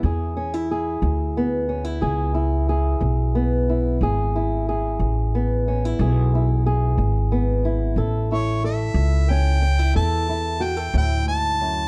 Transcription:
<<
  \new Staff \with { instrumentName = "Harmonica" } { \time 12/8 \key e \mixolydian \tempo 4. = 60 r1. | r1. | r8 cis''8 e''4 g''4 a''4 g''8 g''8 a''4 | }
  \new Staff \with { instrumentName = "Steel-string acoustic guitar" } { \time 12/8 \key e \mixolydian << { gis'8 cis'16 e'16 gis'4 b8 cis'16 e'16 gis'8 e'8 gis'4 b8 e'8 | gis'8 e'8 gis'4 b8 cis'16 e'16 gis'8 e'8 gis'4 b8 e'8 | a'8 e'8 a'4 cis'8 cis'16 e'16 a'8 e'8 fis'16 a'4.~ a'16 | } \\ { e,4 r8 e,4 r8 e,4 r8 e,4 r8 | e,4 r8 e,4 r8 e,4 r8 e,4 r8 | a,4 r8 a,4 r8 a,4 r8 a,8 gis,8 fis,8 | } >> }
  \new Staff \with { instrumentName = "Upright bass" } { \clef bass \time 12/8 \key e \mixolydian e,4. d,4. cis,4. b,,4. | gis,,4. a,,4. b,,4. gis,,4. | a,,4. cis,4. e,4. d,4. | }
>>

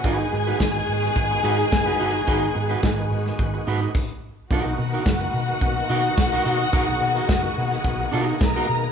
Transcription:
<<
  \new Staff \with { instrumentName = "String section" } { \time 4/4 \key b \major \tempo 4 = 108 <gis' gis''>1~ | <gis' gis''>2~ <gis' gis''>8 r4. | <fis' fis''>1~ | <fis' fis''>2. <ais' ais''>4 | }
  \new Staff \with { instrumentName = "Clean electric guitar" } { \time 4/4 \key b \major <dis' fis' b'>8 r16 <dis' fis' b'>16 r4. <dis' fis' b'>8 r16 <dis' fis' b'>16 <dis' fis' b'>8 | <dis' fis' b'>8 r16 <dis' fis' b'>16 r4. <dis' fis' b'>8 r4 | <dis' fis' ais'>8 r16 <dis' fis' ais'>16 r4. <dis' fis' ais'>8 r16 <dis' fis' ais'>16 <dis' fis' ais'>8 | <dis' fis' ais'>8 r16 <dis' fis' ais'>16 r4. <dis' fis' ais'>8 r16 <dis' fis' ais'>8 r16 | }
  \new Staff \with { instrumentName = "Tonewheel organ" } { \time 4/4 \key b \major fis'1~ | fis'2. r4 | fis'1 | gis'1 | }
  \new Staff \with { instrumentName = "Tonewheel organ" } { \time 4/4 \key b \major <dis gis b>1~ | <dis gis b>2. r4 | <dis ais b>1~ | <dis ais b>1 | }
  \new Staff \with { instrumentName = "Fingered electric bass" } { \clef bass \time 4/4 \key b \major gis,,8 gis,8 gis,,8 gis,8 gis,,8 gis,8 fis,,8 g,,8 | gis,,8 gis,8 gis,,8 gis,8 gis,,8 gis,8 r4 | b,,16 b,,16 b,8 fis,,8 b,8 b,,8 b,8 b,,8 b,8 | b,,16 b,,16 b,8 fis,,8 b,8 b,,8 b,8 b,,8 b,8 | }
  \new DrumStaff \with { instrumentName = "Drums" } \drummode { \time 4/4 <hh bd>16 hh16 hho16 hh16 <hh bd sn>16 hh16 hho16 <hh sn>16 <hh bd>16 hh16 hho16 hh16 <hh bd sn>16 hh16 hho16 hh16 | <hh bd>16 hh16 hho16 hh16 <hh bd sn>16 hh16 hho16 <hh sn>16 <hh bd>16 hh16 hho16 hh16 <cymc bd>4 | <hh bd>16 hh16 hho16 hh16 <hh bd sn>16 hh16 hho16 hh16 <hh bd>16 hh16 hho16 hh16 <hh bd sn>16 hh16 hho16 hh16 | <hh bd>16 hh16 hho16 hh16 <hh bd sn>16 hh16 hho16 <hh sn>16 <hh bd>16 hh16 hho16 hh16 <hh bd sn>16 hh16 hho16 hh16 | }
>>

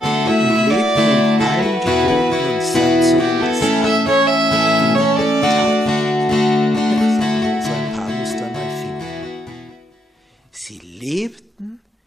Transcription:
<<
  \new Staff \with { instrumentName = "Fiddle" } { \time 4/4 \key d \major \tempo 4 = 134 a'8 e''4 d''4. a'8 b'8~ | b'2~ b'8 r8 g'8 a'8~ | a'8 e''8 cis''8 e''4. cis''8 d''8~ | d''4. r2 r8 |
r1 | r1 | }
  \new Staff \with { instrumentName = "Twelve-string acoustic guitar" } { \time 4/4 \key d \major <d a e' fis'>8 <a e' fis'>8 <d a e' fis'>8 <a e' fis'>8 <d a e' fis'>4 <d a e' fis'>8 <a e' fis'>8 | <e, b, e b e' fis'>8 <e b e' fis'>8 <e b e' fis'>4 <e, b, e b e' fis'>4 <e b e' fis'>8 <e b e' fis'>8 | <a, e a cis' a'>8 <a cis' a'>8 <e a cis' a'>4 <a, e a cis' a'>4 <e a cis' a'>8 <a cis' a'>8 | <d a d' fis'>8 <a d' fis'>8 <d a d' fis'>4 <d a d' fis'>4 <d a d' fis'>8 <a d' fis'>8 |
<d a e' fis'>8 <a e' fis'>8 <d a e' fis'>8 <a e' fis'>8 <d a e' fis'>8 <a e' fis'>8 <d a e' fis'>4 | <e, b, e b e' fis'>8 <e b e' fis'>8 <e, b, e b e' fis'>8 <e b e' fis'>8 <e b e' fis'>8 <e b e' fis'>8 <e, b, e b e' fis'>4 | }
>>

